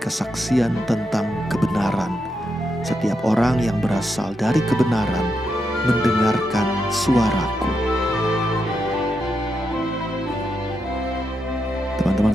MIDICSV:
0, 0, Header, 1, 7, 480
1, 0, Start_track
1, 0, Tempo, 525855
1, 217, Time_signature, 4, 2, 24, 8
1, 7417, Tempo, 538600
1, 9337, Tempo, 574163
1, 11044, End_track
2, 0, Start_track
2, 0, Title_t, "Flute"
2, 0, Program_c, 0, 73
2, 213, Note_on_c, 0, 76, 58
2, 268, Note_off_c, 0, 76, 0
2, 437, Note_on_c, 0, 77, 61
2, 492, Note_off_c, 0, 77, 0
2, 690, Note_on_c, 0, 76, 54
2, 1176, Note_on_c, 0, 81, 61
2, 1189, Note_off_c, 0, 76, 0
2, 1417, Note_on_c, 0, 84, 69
2, 1431, Note_off_c, 0, 81, 0
2, 1657, Note_on_c, 0, 83, 76
2, 1670, Note_off_c, 0, 84, 0
2, 1894, Note_off_c, 0, 83, 0
2, 1899, Note_on_c, 0, 81, 69
2, 2134, Note_on_c, 0, 80, 68
2, 2148, Note_off_c, 0, 81, 0
2, 2366, Note_off_c, 0, 80, 0
2, 2371, Note_on_c, 0, 77, 69
2, 2604, Note_on_c, 0, 76, 58
2, 2618, Note_off_c, 0, 77, 0
2, 3804, Note_off_c, 0, 76, 0
2, 4049, Note_on_c, 0, 81, 75
2, 4104, Note_off_c, 0, 81, 0
2, 4285, Note_on_c, 0, 83, 82
2, 4507, Note_off_c, 0, 83, 0
2, 4512, Note_on_c, 0, 81, 73
2, 4998, Note_on_c, 0, 86, 80
2, 5011, Note_off_c, 0, 81, 0
2, 5228, Note_off_c, 0, 86, 0
2, 5233, Note_on_c, 0, 89, 85
2, 5466, Note_off_c, 0, 89, 0
2, 5471, Note_on_c, 0, 88, 86
2, 5827, Note_off_c, 0, 88, 0
2, 5848, Note_on_c, 0, 86, 70
2, 5900, Note_off_c, 0, 86, 0
2, 5968, Note_on_c, 0, 83, 76
2, 6202, Note_on_c, 0, 84, 83
2, 6216, Note_off_c, 0, 83, 0
2, 6442, Note_off_c, 0, 84, 0
2, 6448, Note_on_c, 0, 83, 78
2, 6920, Note_off_c, 0, 83, 0
2, 6937, Note_on_c, 0, 84, 80
2, 7172, Note_off_c, 0, 84, 0
2, 7184, Note_on_c, 0, 88, 84
2, 7423, Note_on_c, 0, 86, 83
2, 7436, Note_off_c, 0, 88, 0
2, 7779, Note_off_c, 0, 86, 0
2, 7795, Note_on_c, 0, 84, 77
2, 7845, Note_off_c, 0, 84, 0
2, 7908, Note_on_c, 0, 79, 85
2, 8140, Note_on_c, 0, 81, 78
2, 8153, Note_off_c, 0, 79, 0
2, 8378, Note_on_c, 0, 79, 71
2, 8391, Note_off_c, 0, 81, 0
2, 8839, Note_on_c, 0, 84, 75
2, 8852, Note_off_c, 0, 79, 0
2, 9081, Note_off_c, 0, 84, 0
2, 9087, Note_on_c, 0, 83, 71
2, 9142, Note_off_c, 0, 83, 0
2, 9319, Note_on_c, 0, 81, 76
2, 9673, Note_off_c, 0, 81, 0
2, 9685, Note_on_c, 0, 79, 60
2, 9735, Note_off_c, 0, 79, 0
2, 9798, Note_on_c, 0, 77, 70
2, 10112, Note_off_c, 0, 77, 0
2, 10281, Note_on_c, 0, 76, 50
2, 11044, Note_off_c, 0, 76, 0
2, 11044, End_track
3, 0, Start_track
3, 0, Title_t, "Violin section"
3, 0, Program_c, 1, 48
3, 686, Note_on_c, 1, 72, 43
3, 759, Note_off_c, 1, 72, 0
3, 1659, Note_on_c, 1, 72, 41
3, 1732, Note_off_c, 1, 72, 0
3, 2620, Note_on_c, 1, 74, 46
3, 2693, Note_off_c, 1, 74, 0
3, 3573, Note_on_c, 1, 72, 44
3, 3646, Note_off_c, 1, 72, 0
3, 4040, Note_on_c, 1, 72, 58
3, 4484, Note_off_c, 1, 72, 0
3, 4517, Note_on_c, 1, 72, 60
3, 4987, Note_off_c, 1, 72, 0
3, 5004, Note_on_c, 1, 74, 68
3, 5945, Note_off_c, 1, 74, 0
3, 5956, Note_on_c, 1, 74, 64
3, 6433, Note_off_c, 1, 74, 0
3, 6444, Note_on_c, 1, 74, 62
3, 6918, Note_off_c, 1, 74, 0
3, 6929, Note_on_c, 1, 72, 75
3, 7896, Note_off_c, 1, 72, 0
3, 7897, Note_on_c, 1, 71, 63
3, 8361, Note_off_c, 1, 71, 0
3, 8372, Note_on_c, 1, 71, 59
3, 8839, Note_off_c, 1, 71, 0
3, 8847, Note_on_c, 1, 72, 58
3, 9330, Note_on_c, 1, 71, 50
3, 9336, Note_off_c, 1, 72, 0
3, 9798, Note_on_c, 1, 72, 54
3, 9805, Note_off_c, 1, 71, 0
3, 10275, Note_off_c, 1, 72, 0
3, 10285, Note_on_c, 1, 72, 52
3, 11044, Note_off_c, 1, 72, 0
3, 11044, End_track
4, 0, Start_track
4, 0, Title_t, "Cello section"
4, 0, Program_c, 2, 48
4, 0, Note_on_c, 2, 69, 52
4, 1625, Note_off_c, 2, 69, 0
4, 1653, Note_on_c, 2, 64, 54
4, 2139, Note_off_c, 2, 64, 0
4, 2140, Note_on_c, 2, 68, 55
4, 2607, Note_off_c, 2, 68, 0
4, 2612, Note_on_c, 2, 71, 59
4, 3088, Note_on_c, 2, 69, 61
4, 3091, Note_off_c, 2, 71, 0
4, 3329, Note_off_c, 2, 69, 0
4, 3329, Note_on_c, 2, 67, 55
4, 3565, Note_on_c, 2, 69, 61
4, 3570, Note_off_c, 2, 67, 0
4, 3807, Note_on_c, 2, 67, 57
4, 3808, Note_off_c, 2, 69, 0
4, 3880, Note_off_c, 2, 67, 0
4, 4042, Note_on_c, 2, 69, 67
4, 4503, Note_off_c, 2, 69, 0
4, 4514, Note_on_c, 2, 69, 62
4, 4986, Note_off_c, 2, 69, 0
4, 4997, Note_on_c, 2, 71, 70
4, 5466, Note_off_c, 2, 71, 0
4, 5474, Note_on_c, 2, 69, 71
4, 5948, Note_off_c, 2, 69, 0
4, 5955, Note_on_c, 2, 67, 67
4, 6433, Note_off_c, 2, 67, 0
4, 6441, Note_on_c, 2, 65, 66
4, 6677, Note_on_c, 2, 67, 61
4, 6684, Note_off_c, 2, 65, 0
4, 6750, Note_off_c, 2, 67, 0
4, 6924, Note_on_c, 2, 69, 70
4, 7875, Note_off_c, 2, 69, 0
4, 7890, Note_on_c, 2, 67, 64
4, 8367, Note_on_c, 2, 65, 58
4, 8371, Note_off_c, 2, 67, 0
4, 8439, Note_off_c, 2, 65, 0
4, 8608, Note_on_c, 2, 64, 60
4, 9322, Note_off_c, 2, 64, 0
4, 9333, Note_on_c, 2, 62, 56
4, 9805, Note_on_c, 2, 60, 49
4, 9806, Note_off_c, 2, 62, 0
4, 11044, Note_off_c, 2, 60, 0
4, 11044, End_track
5, 0, Start_track
5, 0, Title_t, "Violin section"
5, 0, Program_c, 3, 48
5, 691, Note_on_c, 3, 69, 43
5, 764, Note_off_c, 3, 69, 0
5, 1650, Note_on_c, 3, 69, 40
5, 1723, Note_off_c, 3, 69, 0
5, 2620, Note_on_c, 3, 68, 45
5, 2693, Note_off_c, 3, 68, 0
5, 3586, Note_on_c, 3, 69, 42
5, 3660, Note_off_c, 3, 69, 0
5, 4048, Note_on_c, 3, 69, 56
5, 4488, Note_off_c, 3, 69, 0
5, 4524, Note_on_c, 3, 69, 56
5, 4991, Note_off_c, 3, 69, 0
5, 5003, Note_on_c, 3, 69, 59
5, 5942, Note_off_c, 3, 69, 0
5, 5967, Note_on_c, 3, 67, 60
5, 6430, Note_off_c, 3, 67, 0
5, 6441, Note_on_c, 3, 67, 61
5, 6911, Note_off_c, 3, 67, 0
5, 6922, Note_on_c, 3, 67, 60
5, 7874, Note_off_c, 3, 67, 0
5, 7888, Note_on_c, 3, 65, 59
5, 8358, Note_off_c, 3, 65, 0
5, 8369, Note_on_c, 3, 65, 54
5, 8835, Note_on_c, 3, 64, 52
5, 8838, Note_off_c, 3, 65, 0
5, 9330, Note_off_c, 3, 64, 0
5, 9335, Note_on_c, 3, 65, 51
5, 9803, Note_on_c, 3, 64, 54
5, 9807, Note_off_c, 3, 65, 0
5, 10286, Note_on_c, 3, 60, 50
5, 10291, Note_off_c, 3, 64, 0
5, 10514, Note_off_c, 3, 60, 0
5, 10540, Note_on_c, 3, 62, 54
5, 10779, Note_off_c, 3, 62, 0
5, 10779, Note_on_c, 3, 60, 54
5, 11044, Note_off_c, 3, 60, 0
5, 11044, End_track
6, 0, Start_track
6, 0, Title_t, "Viola section"
6, 0, Program_c, 4, 48
6, 688, Note_on_c, 4, 64, 44
6, 761, Note_off_c, 4, 64, 0
6, 1652, Note_on_c, 4, 64, 45
6, 1725, Note_off_c, 4, 64, 0
6, 2621, Note_on_c, 4, 64, 50
6, 2694, Note_off_c, 4, 64, 0
6, 3573, Note_on_c, 4, 64, 46
6, 3646, Note_off_c, 4, 64, 0
6, 4044, Note_on_c, 4, 67, 60
6, 4487, Note_off_c, 4, 67, 0
6, 4518, Note_on_c, 4, 67, 60
6, 4988, Note_off_c, 4, 67, 0
6, 4993, Note_on_c, 4, 65, 57
6, 5944, Note_off_c, 4, 65, 0
6, 5955, Note_on_c, 4, 65, 62
6, 6433, Note_off_c, 4, 65, 0
6, 6443, Note_on_c, 4, 65, 64
6, 6917, Note_off_c, 4, 65, 0
6, 6931, Note_on_c, 4, 64, 59
6, 7879, Note_off_c, 4, 64, 0
6, 7899, Note_on_c, 4, 62, 63
6, 8363, Note_off_c, 4, 62, 0
6, 8374, Note_on_c, 4, 62, 59
6, 8841, Note_off_c, 4, 62, 0
6, 8846, Note_on_c, 4, 60, 57
6, 9336, Note_off_c, 4, 60, 0
6, 9339, Note_on_c, 4, 62, 49
6, 9800, Note_off_c, 4, 62, 0
6, 9813, Note_on_c, 4, 60, 53
6, 10286, Note_off_c, 4, 60, 0
6, 10295, Note_on_c, 4, 60, 55
6, 11044, Note_off_c, 4, 60, 0
6, 11044, End_track
7, 0, Start_track
7, 0, Title_t, "Double bass section"
7, 0, Program_c, 5, 48
7, 212, Note_on_c, 5, 33, 57
7, 612, Note_off_c, 5, 33, 0
7, 1169, Note_on_c, 5, 28, 53
7, 1576, Note_off_c, 5, 28, 0
7, 2143, Note_on_c, 5, 28, 57
7, 2539, Note_off_c, 5, 28, 0
7, 3087, Note_on_c, 5, 33, 61
7, 3488, Note_off_c, 5, 33, 0
7, 4046, Note_on_c, 5, 33, 58
7, 4487, Note_off_c, 5, 33, 0
7, 4524, Note_on_c, 5, 36, 56
7, 5000, Note_off_c, 5, 36, 0
7, 5000, Note_on_c, 5, 38, 68
7, 5477, Note_off_c, 5, 38, 0
7, 5479, Note_on_c, 5, 29, 58
7, 5960, Note_off_c, 5, 29, 0
7, 5960, Note_on_c, 5, 31, 58
7, 6445, Note_off_c, 5, 31, 0
7, 6445, Note_on_c, 5, 35, 54
7, 6923, Note_on_c, 5, 36, 64
7, 6928, Note_off_c, 5, 35, 0
7, 7404, Note_off_c, 5, 36, 0
7, 7412, Note_on_c, 5, 33, 57
7, 7892, Note_on_c, 5, 31, 58
7, 7894, Note_off_c, 5, 33, 0
7, 8367, Note_on_c, 5, 35, 49
7, 8371, Note_off_c, 5, 31, 0
7, 8841, Note_on_c, 5, 33, 59
7, 8847, Note_off_c, 5, 35, 0
7, 9329, Note_on_c, 5, 31, 52
7, 9333, Note_off_c, 5, 33, 0
7, 9803, Note_on_c, 5, 36, 52
7, 9804, Note_off_c, 5, 31, 0
7, 11044, Note_off_c, 5, 36, 0
7, 11044, End_track
0, 0, End_of_file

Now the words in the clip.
kesaksian tentang kebenaran." setiap orang yang berasal dari kebenaran mendengarkan suaraku. Teman-teman